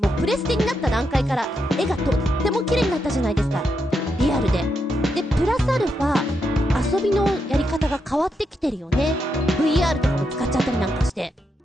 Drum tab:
CC |----------------|----------------|----------------|--------x-------|
HH |xxxx-xxxxxxx-xxx|xxxx-xxxxxxx-xxx|xxxx-xxxxxxx-xxx|xxxx-xxx--------|
CP |----x-------x---|----x-------x---|----x-------x---|----x-----------|
SD |----o-------o---|----o-------o---|----o-------o---|----o-----------|
BD |o-----o-o------o|o-------o-o---o-|o-----o-o------o|o-----o-o-------|

CC |x---------------|
HH |-xxx-xxxxxxx-xxx|
CP |----x-------x---|
SD |----o-------o---|
BD |o-----o-o------o|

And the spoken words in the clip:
もうプレステになった段階から、絵がとっても綺麗になったじゃないですか。リアルで。で、プラスアルファ、遊びのやり方が変わってきてるよね。VR とかも使っちゃったりなんかして。